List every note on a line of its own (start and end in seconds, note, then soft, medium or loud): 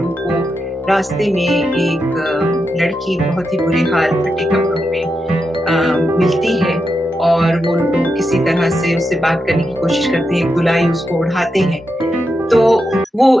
0.00 3.44 C2 medium
0.00 0.20 C6 soft
0.17 0.33 G4 medium
0.29 0.39 E3 medium
0.29 0.46 G4 medium
0.45 0.60 D5 soft
0.57 0.73 C5 medium
0.84 1.00 C6 medium
1.10 1.19 D3 medium
1.21 1.38 D5 soft
1.34 1.46 C5 medium
1.34 1.52 D5 soft
1.47 1.65 D4 medium
1.47 1.64 C5 medium
1.61 1.71 C4 medium
1.73 1.91 D4 medium
1.73 1.91 G4 medium
1.88 2.04 G4 medium
2.00 2.10 C3 soft
2.00 2.17 E4 medium
2.12 2.30 C6 medium
2.26 2.43 G4 medium
2.40 2.50 E3 medium
2.40 2.57 G4 medium
2.53 2.70 D5 medium
2.67 2.84 C5 medium
2.93 3.09 C6 medium
3.19 3.29 D3 medium
3.32 3.49 D5 medium
3.45 3.62 C5 medium
3.45 3.62 D5 medium
3.59 7.65 E2 medium
3.59 3.75 E4 medium
3.59 3.75 B4 medium
3.72 3.82 B3 medium
3.85 4.02 E4 medium
3.85 4.02 G4 medium
3.98 4.15 G4 medium
4.11 4.21 D3 medium
4.11 4.28 F#4 medium
4.24 4.41 G5 medium
4.38 4.55 G4 medium
4.50 4.60 F#3 medium
4.50 4.67 G4 medium
4.64 4.81 D5 medium
4.76 4.94 B4 medium
5.03 5.20 G5 medium
5.29 5.39 E3 medium
5.42 5.59 D5 medium
5.55 5.66 B4 medium
5.55 5.73 D5 medium
5.67 5.86 E4 medium
5.67 5.85 B4 medium
5.82 5.92 B3 medium
5.94 6.12 E4 medium
5.94 6.12 G4 medium
6.08 6.25 G4 medium
6.21 6.31 D3 medium
6.21 6.38 F#4 medium
6.33 6.51 G5 medium
6.47 6.65 G4 medium
6.61 6.71 F#3 medium
6.61 6.78 G4 medium
6.73 6.91 D5 medium
6.87 7.04 B4 medium
7.13 7.30 G5 medium
7.40 7.50 E3 medium
7.53 7.70 D5 medium
7.64 7.82 B4 medium
7.64 7.83 D5 medium
7.78 11.86 C2 medium
7.78 7.96 D4 medium
7.78 7.96 C5 medium
7.93 8.03 C4 medium
8.05 8.22 D4 medium
8.05 8.22 G4 medium
8.19 8.36 G4 medium
8.31 8.42 C3 soft
8.31 8.49 E4 medium
8.44 8.62 C6 medium
8.57 8.75 G4 medium
8.71 8.81 E3 medium
8.71 8.88 G4 medium
8.84 9.01 D5 medium
8.97 9.14 C5 medium
9.23 9.41 C6 medium
9.50 9.60 D3 medium
9.63 9.80 D5 medium
9.76 9.88 C5 medium
9.76 9.94 D5 soft
9.89 10.07 D4 medium
9.89 10.06 C5 medium
10.03 10.13 C4 medium
10.14 10.33 D4 soft
10.14 10.33 G4 medium
10.29 10.46 G4 medium
10.42 10.52 C3 soft
10.42 10.59 E4 medium
10.55 10.72 C6 soft
10.69 10.86 G4 medium
10.81 10.91 E3 medium
10.81 10.99 G4 medium
10.95 11.12 D5 medium
11.08 11.25 C5 medium
11.33 11.51 C6 medium
11.60 11.70 D3 medium
11.74 11.91 D5 soft
11.87 12.04 C5 medium
11.87 12.04 D5 soft
12.00 13.04 E2 medium
12.00 12.17 E4 medium
12.00 12.17 B4 medium
12.12 12.23 B3 soft
12.27 12.44 E4 soft
12.27 12.44 G4 medium
12.39 12.57 G4 medium
12.52 12.63 D3 soft
12.52 12.70 F#4 medium
12.65 12.83 G5 medium
12.79 12.96 G4 medium
12.92 13.03 F#3 medium
12.92 13.04 G4 medium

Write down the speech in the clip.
उनको रास्ते में एक लड़की बहुत ही बुरे हाल फटे कपड़ों में मिलती है और वो लोग किसी तरह से उससे बात करने की कोशिश करते हैं एक दुलाई उसको उड़ाते हैं। तो वो